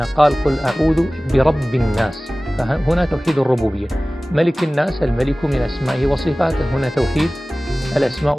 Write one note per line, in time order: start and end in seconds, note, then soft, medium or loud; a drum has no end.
0.00 0.13 G#1 loud
0.00 0.94 F#3 medium
0.00 0.29 A#3 medium
0.00 0.29 C#4 medium
0.00 1.28 C#4 medium
0.00 0.29 D#4 medium
0.00 0.94 D#4 medium
0.00 0.29 F#4 medium
0.00 0.30 G#4 medium
0.00 1.28 G#4 medium
0.00 0.94 A#4 medium
0.00 0.11 C#5 loud
0.00 1.28 F#5 medium
0.00 1.28 A#5 medium
0.19 0.25 A#1 soft
0.24 0.47 D#5 loud
0.31 0.61 A#1 medium
0.31 0.94 A#3 medium
0.31 0.94 C#4 medium
0.31 0.42 D#4 medium
0.31 0.94 D#4 medium
0.31 0.95 F#4 medium
0.31 0.95 G#4 medium
0.31 kick loud
0.31 closed hi-hat medium
0.45 0.65 F5 loud
0.50 0.59 C#4 medium
0.65 0.91 D#5 loud
0.65 snare loud
0.65 clap medium
0.65 closed hi-hat medium
0.81 1.00 C#2 medium
0.81 kick loud
0.89 1.09 C#5 medium
0.97 1.27 E2 loud
0.97 1.29 A#3 medium
0.97 1.08 C4 medium
0.97 1.29 C#4 medium
0.97 1.29 D#4 medium
0.97 1.29 F#4 medium
0.97 1.29 A#4 medium
0.97 closed hi-hat medium
1.11 1.35 C5 medium
1.29 1.59 D#2 loud
1.29 1.93 F3 medium
1.29 1.78 A#3 loud
1.29 1.93 C#4 medium
1.29 1.78 C#4 medium
1.29 1.40 D#4 medium
1.29 1.78 D#4 loud
1.29 1.79 F4 medium
1.29 1.94 G#4 medium
1.29 2.26 G#4 medium
1.29 1.79 G#4 loud
1.29 2.27 D#5 medium
1.29 4.85 F5 medium
1.29 2.26 C#6 medium
1.29 kick loud
1.29 closed hi-hat medium
1.34 1.57 C#5 medium
1.55 1.79 D#5 loud
1.62 muted hollow-body jazz guitar stroke soft
1.62 closed hi-hat medium
1.77 2.09 F2 loud
1.77 2.25 A#3 medium
1.77 2.26 C#4 medium
1.77 2.26 D#4 medium
1.77 1.89 F4 medium
1.77 1.97 F5 loud
1.77 kick loud
1.82 2.26 F4 medium
1.82 1.87 G#4 medium
1.89 2.29 A#4 medium
1.94 muted hollow-body jazz guitar stroke soft
1.94 snare loud
1.94 clap medium
1.94 closed hi-hat medium
1.98 2.21 C#5 medium
2.13 closed hi-hat medium
2.20 2.44 D#5 loud
2.26 2.44 G1 loud
2.26 3.55 D3 medium
2.26 3.52 A3 medium
2.26 3.55 C4 medium
2.26 3.52 C4 medium
2.26 3.52 D4 medium
2.26 3.53 F4 medium
2.26 3.55 G4 medium
2.26 2.39 G4 medium
2.26 3.53 G4 medium
2.26 3.89 A4 medium
2.26 3.89 G5 medium
2.26 4.86 C6 medium
2.26 closed hi-hat medium
2.42 2.62 E5 loud
2.46 2.60 G2 medium
2.46 2.54 F4 medium
2.46 kick medium
2.59 2.71 D#4 medium
2.59 closed hi-hat medium
2.64 3.56 D5 medium
2.76 kick loud
2.91 3.22 C2 loud
2.91 muted hollow-body jazz guitar stroke soft
2.91 kick medium
2.91 closed hi-hat medium
3.11 3.19 D4 medium
3.25 snare loud
3.25 clap medium
3.25 closed hi-hat medium
3.58 3.88 C#2 loud
3.58 3.69 F4 medium
3.58 closed hi-hat medium
3.90 4.36 C2 loud
3.90 4.54 D3 medium
3.90 4.54 A#3 medium
3.90 4.84 A#3 loud
3.90 4.84 C4 loud
3.90 4.01 C4 medium
3.90 4.84 D4 loud
3.90 4.54 F4 medium
3.90 4.84 F4 loud
3.90 4.84 G4 loud
3.90 6.48 A#4 medium
3.90 4.87 D5 medium
3.90 kick loud
3.90 closed hi-hat medium
4.23 muted hollow-body jazz guitar stroke soft
4.23 closed hi-hat medium
4.42 4.50 F4 medium
4.55 muted hollow-body jazz guitar stroke soft
4.55 snare loud
4.55 clap medium
4.55 closed hi-hat medium
4.74 closed hi-hat medium
4.88 5.34 G#1 loud
4.88 6.16 C#3 medium
4.88 6.16 A#3 medium
4.88 5.50 A#3 medium
4.88 5.50 C#4 medium
4.88 5.51 D#4 medium
4.88 6.16 F4 medium
4.88 4.99 F#4 medium
4.88 5.51 F#4 medium
4.88 5.51 G#4 medium
4.88 6.55 G#4 loud
4.88 6.49 D#5 medium
4.88 6.50 G#5 medium
4.88 6.50 C#6 medium
4.88 closed hi-hat medium
5.07 5.15 F4 medium
5.07 kick loud
5.20 muted hollow-body jazz guitar stroke soft
5.20 kick medium
5.20 closed hi-hat medium
5.40 5.45 A#1 soft
5.52 5.83 A#1 medium
5.52 6.15 A#3 medium
5.52 6.15 C#4 medium
5.52 6.15 D#4 medium
5.52 5.65 D#4 medium
5.52 6.16 F#4 medium
5.52 6.16 G#4 medium
5.52 kick loud
5.52 closed hi-hat medium
5.72 5.81 C#4 medium
5.86 snare loud
5.86 clap medium
5.86 closed hi-hat medium
6.02 6.22 C#2 loud
6.02 kick loud
6.18 6.48 E2 medium
6.18 6.50 A#3 medium
6.18 6.30 C4 medium
6.18 6.50 C#4 medium
6.18 6.50 D#4 medium
6.18 6.50 F#4 medium
6.18 6.51 G#4 medium
6.18 closed hi-hat medium
6.50 6.81 D#2 loud
6.50 7.15 A#2 medium
6.50 7.15 G#3 medium
6.50 6.99 A#3 loud
6.50 6.99 C#4 medium
6.50 7.15 D#4 medium
6.50 6.62 D#4 medium
6.50 7.00 D#4 medium
6.50 7.00 F4 medium
6.50 7.00 G#4 loud
6.50 6.77 A#4 medium
6.50 7.48 C#5 medium
6.50 8.32 F5 medium
6.50 7.48 G#5 medium
6.50 7.48 D#6 medium
6.50 kick loud
6.50 closed hi-hat medium
6.75 6.96 C5 loud
6.84 muted hollow-body jazz guitar stroke soft
6.84 closed hi-hat medium
6.96 7.16 C#5 loud
7.01 7.31 F2 loud
7.01 7.47 A#3 medium
7.01 7.47 C#4 medium
7.01 7.47 D#4 medium
7.01 7.11 F4 medium
7.01 7.48 F4 medium
7.01 7.48 G#4 medium
7.01 kick medium
7.16 7.52 D#5 loud
7.16 muted hollow-body jazz guitar stroke soft
7.16 snare loud
7.16 clap medium
7.16 closed hi-hat medium
7.35 closed hi-hat medium
7.48 7.66 C2 loud
7.48 8.32 D3 medium
7.48 8.32 A#3 medium
7.48 8.32 C4 medium
7.48 8.32 D4 medium
7.48 8.32 F4 medium
7.48 8.32 G4 medium
7.48 7.60 G4 medium
7.48 8.32 G4 medium
7.48 8.32 C5 medium
7.48 8.32 C5 loud
7.48 8.32 A#5 medium
7.48 8.32 D6 medium
7.48 closed hi-hat medium
7.67 7.82 C3 loud
7.67 7.76 F4 medium
7.67 kick loud
7.82 8.12 C3 loud
7.82 7.92 C4 medium
7.82 snare medium
7.82 closed hi-hat medium
8.03 snare medium
8.14 8.32 C2 medium
8.14 muted hollow-body jazz guitar stroke soft
8.14 snare medium
8.14 closed hi-hat medium